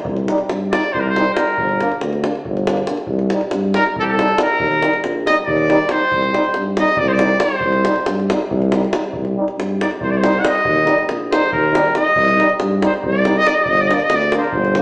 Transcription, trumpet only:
0.72 0.95 D5 medium
0.93 1.02 C5 medium
1.00 1.10 A#4 medium
1.09 1.33 C5 medium
1.34 1.96 A#4 medium
3.75 3.84 A#4 loud
4.00 4.11 G4 medium
4.00 4.03 A4 loud
4.09 4.39 A4 medium
4.43 5.01 A#4 medium
5.26 5.36 D#5 medium
5.45 5.93 D5 medium
5.91 6.55 C5 medium
6.79 7.00 D#5 medium
6.99 7.10 D5 medium
7.08 7.14 C5 medium
7.13 7.42 D5 loud
7.41 8.06 C5 medium
9.82 9.91 D5 medium
10.02 10.12 C5 medium
10.11 10.20 D5 medium
10.18 10.41 C5 medium
10.40 10.48 F#5 medium
10.47 11.10 D#5 loud
11.32 11.51 C5 medium
11.52 11.92 A#4 medium
11.97 12.56 D#5 medium
12.86 12.94 C5 medium
13.08 13.39 D5 medium
13.38 13.49 D#5 loud
13.47 13.56 D5 medium
13.54 13.65 D#5 medium
13.63 13.71 D5 medium
13.70 13.82 D#5 medium
13.81 13.89 D5 medium
13.87 13.95 D#5 medium
13.94 14.05 D5 medium
14.03 14.17 D#5 medium
14.15 14.36 D5 loud
14.37 14.52 A#4 medium
14.37 14.41 C5 medium
14.50 14.77 C5 medium

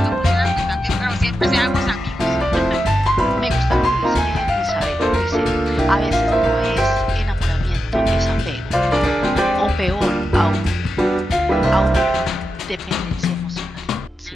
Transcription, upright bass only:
0.00 0.10 G2 medium
0.11 muted upright bass stroke soft
0.24 0.56 F2 loud
0.56 0.67 E2 medium
0.67 0.77 D2 medium
0.78 0.88 A#1 medium
0.89 1.20 G2 medium
1.21 1.53 A2 medium
1.53 1.86 F2 loud
1.86 2.19 D2 medium
2.19 2.51 C2 medium
2.52 2.71 F1 medium
2.72 muted upright bass stroke soft
2.85 3.17 G1 medium
3.17 3.49 A1 medium
3.50 3.82 B1 medium
3.82 4.01 C2 medium
4.03 muted upright bass stroke soft
4.15 4.47 D#2 medium
4.47 4.79 G2 medium
4.80 5.12 E2 medium
5.13 5.44 F2 medium
5.45 5.77 D2 loud
5.77 6.09 C2 medium
6.10 6.42 A1 medium
6.43 6.75 A#1 medium
6.76 7.07 G1 medium
7.08 7.40 F1 medium
7.41 7.72 E1 medium
7.73 8.05 A1 medium
8.05 8.37 F1 medium
8.38 8.69 A#1 medium
8.70 9.02 C2 medium
9.03 9.35 D2 medium
9.35 9.67 E2 medium
9.68 9.99 D#2 medium
10.00 10.32 D2 medium
10.33 10.64 G2 medium
10.65 10.97 F2 loud
10.97 11.29 E2 medium
11.30 11.61 D2 medium
11.62 11.93 C2 medium
11.94 12.26 E2 loud

